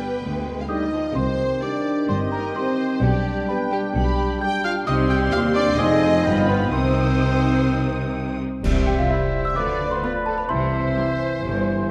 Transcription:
Already playing: G3 B3 B4 G5 B5
0.21 D2 G#3
0.62 F5
0.68 D3 G3 D#4 G4 D#5 G5 D#6
0.92 F3
1.15 C2 C3 D#3 C4 G4 C5 G5 C6
1.62 G3 D4 G4 D5 D6
2.08 G1 G2 C4 C5 D#5 C6
2.32 A#3 A#4 A#5
2.55 G3 C4 G4 C5 C6
3.02 B1 B2 G3 D4 G4 D5 G5
3.48 G3 B3 G4 B4 G5 B5
3.71 G3 G4 G5
3.95 B1 B2 G3 G4 G5 B5
4.41 G3 G4 G5 G6
4.63 F4 F5 F6
4.86 C2 C3 G3 C4 D#4 G4 D#5 G5 C6 D#6
5.09 G4 G5 G6
5.32 D#2 F4 F5 F6
5.55 D4 D5 D6
5.78 F1 F2 F3 C4 D#4 G#4 D#5 G#5 D#6
6.25 G1 G2 F3 B3 F4 G5 B5
6.48 B3 B4 B5
6.72 C2 C3 D#3 C4 D#4 C5 G5 C6 D#6
8.64 C2 C3 G3 C5 E5, concert bass drum, crash
8.87 G4 G5
8.99 F4 F5
9.10 C4 E4 G4 E5
9.45 E5 E6
9.56 D2 D3 F3 B4 D5 D6
9.91 C5 C6
10.03 B3 F4 B4 D5 B5
10.26 A4 A5
10.38 B4 B5
10.49 C2 C3 E3 C5 E5 C6
10.96 G3 C4 E4
11.42 G1 G2 C5

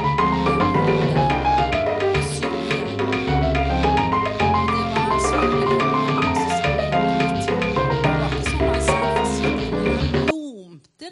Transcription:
Already playing: D2
0.04 B5, high conga, short guiro
0.18 F3 G#3 C4 C6, high bongo, high timbale, long guiro
0.32 A#5, high conga
0.46 D6, high bongo, high conga, high timbale, short guiro, claves
0.60 G1 C6, high bongo, high timbale, short guiro
0.74 D#3 F3 B3 B5, high bongo, low timbale, long guiro
0.87 high bongo, low timbale, claves
0.98 high bongo, low timbale
1.02 C2, high conga, short guiro
1.15 G#5, low bongo, high conga, low timbale, short guiro
1.30 A#3 D4 D#4 F4 G5, high bongo, high timbale, long guiro, claves
1.44 G#5, high conga
1.58 F5, high bongo, high conga, high timbale, short guiro
1.72 G2 E5, low conga, high timbale, short guiro, claves
1.86 D#5, high bongo, high conga, long guiro
2.00 G4, high conga, high timbale
2.14 D#2, high bongo, low bongo, high conga, high timbale, short guiro, claves
2.28 high conga, short guiro
2.42 F#3 C#4 F4, high bongo, high timbale, long guiro
2.57 high conga
2.71 high bongo, high conga, high timbale, short guiro, claves
2.85 G#1, high bongo, high conga, short guiro
2.99 A#3 C4 F#4, high bongo, high conga, high timbale, long guiro
3.12 A#1, high bongo, high conga, high timbale, claves
3.27 C#2 F#5, high bongo, low bongo, high conga, short guiro
3.41 E5, high bongo, high conga, short guiro
3.51 E5, high timbale, claves
3.55 F5, high bongo, high conga, long guiro
3.69 F3 C4 D#4 G5, high conga
3.83 G#5, high bongo, high conga, high timbale, short guiro
3.97 G#1 A#5, low conga, high timbale, short guiro, claves
4.12 C6, high bongo, high conga, long guiro
4.25 D#5, high conga, high timbale
4.39 F1 G#5, high bongo, low bongo, high conga, high timbale, low timbale, short guiro, claves
4.54 C6, short guiro
4.68 D6, high bongo, high conga, high timbale, long guiro
4.82 F5, high conga
4.96 A5, high bongo, high conga, high timbale, short guiro, claves
5.10 C2 G3 A3 D#4 C6, high bongo, short guiro
5.24 D6, high bongo, high conga, high timbale, long guiro
5.33 high timbale
5.38 D#6, high bongo, high conga, claves
5.42 low timbale
5.52 A#1 D6, high bongo, low bongo, high conga, low timbale, short guiro
5.62 low timbale
5.66 C6, high bongo, high conga, short guiro
5.71 low timbale
5.80 D3 A3 C4 D6, high bongo, high conga, high timbale, long guiro, claves
5.94 C6, high conga
6.08 D6, high bongo, high conga, high timbale, short guiro
6.18 D3 D#6
6.22 F2 A3 C4, low conga, high timbale, short guiro, claves
6.27 A#5
6.36 A5, high bongo, high conga, long guiro
6.50 F5, high conga, high timbale
6.64 D2 D5, high bongo, low bongo, high conga, high timbale, short guiro, claves
6.78 D#5, short guiro
6.92 F3 G#3 C4 F5, high bongo, high conga, high timbale, long guiro
7.06 high conga
7.20 high bongo, high conga, high timbale, short guiro, claves
7.34 G1, high bongo, high conga, short guiro
7.47 F3 G#3 B3, high bongo, high conga, high timbale, long guiro
7.62 B1, high bongo, high conga, high timbale, claves
7.76 C2 C5 C6, high bongo, low bongo, high conga, short guiro
7.90 A#4 A#5, high bongo, high conga, short guiro
8.03 D#3 A#3 D4 A#4 D#5 G5 A#5, high bongo, high conga, high timbale, long guiro, claves
8.32 high bongo, high conga, high timbale, short guiro
8.46 C#2, low conga, high timbale, short guiro, claves
8.59 G3 A#3 E4, high bongo, high conga, low conga, long guiro
8.74 high conga, high timbale
8.88 D2 C#5 G5 A#5 C#6, high bongo, low bongo, high conga, high timbale, short guiro, claves
9.02 A#4 E5 G5 A#5, short guiro
9.15 G#3 C4 F4 A#4 A#5, high bongo, high conga, high timbale, long guiro
9.30 high conga
9.44 high bongo, high conga, high timbale, short guiro, claves
9.58 A#1, high bongo, high conga, short guiro
9.72 G#3 B3 D4, low bongo, high conga, long guiro
9.86 D2, low bongo, high conga, low timbale, claves
10.00 D#2, low bongo, high conga, short guiro
10.14 low bongo, high conga, low timbale, short guiro
10.28 claves

